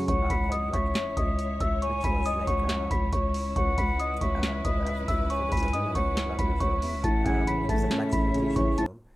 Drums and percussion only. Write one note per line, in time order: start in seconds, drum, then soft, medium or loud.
0.08 kick loud
0.08 closed hi-hat medium
0.30 kick loud
0.30 closed hi-hat medium
0.52 closed hi-hat medium
0.73 kick medium
0.73 closed hi-hat medium
0.95 snare loud
0.95 closed hi-hat medium
1.17 kick loud
1.17 closed hi-hat medium
1.39 closed hi-hat medium
1.60 kick loud
1.60 closed hi-hat medium
1.82 closed hi-hat medium
2.04 kick loud
2.04 closed hi-hat medium
2.26 closed hi-hat medium
2.47 kick medium
2.47 closed hi-hat medium
2.69 snare loud
2.69 closed hi-hat medium
2.91 kick loud
2.91 closed hi-hat medium
3.13 kick loud
3.13 closed hi-hat medium
3.34 open hi-hat medium
3.56 kick loud
3.56 closed hi-hat medium
3.78 kick loud
3.78 closed hi-hat medium
4.00 closed hi-hat medium
4.21 kick medium
4.21 closed hi-hat medium
4.43 snare loud
4.43 closed hi-hat medium
4.65 kick loud
4.65 closed hi-hat medium
4.87 closed hi-hat medium
5.08 kick loud
5.08 closed hi-hat medium
5.30 closed hi-hat medium
5.52 kick loud
5.52 closed hi-hat medium
5.57 closed hi-hat medium
5.63 closed hi-hat medium
5.68 closed hi-hat soft
5.73 closed hi-hat medium
5.95 kick medium
5.95 closed hi-hat medium
6.17 snare loud
6.17 closed hi-hat medium
6.39 kick loud
6.39 closed hi-hat medium
6.60 kick loud
6.60 closed hi-hat medium
6.82 open hi-hat medium
7.04 kick loud
7.04 closed hi-hat medium
7.26 kick loud
7.26 closed hi-hat medium
7.47 closed hi-hat medium
7.69 kick medium
7.69 closed hi-hat medium
7.91 snare loud
7.91 closed hi-hat medium
8.13 kick loud
8.13 closed hi-hat medium
8.34 closed hi-hat medium
8.56 kick loud
8.56 closed hi-hat medium
8.78 closed hi-hat medium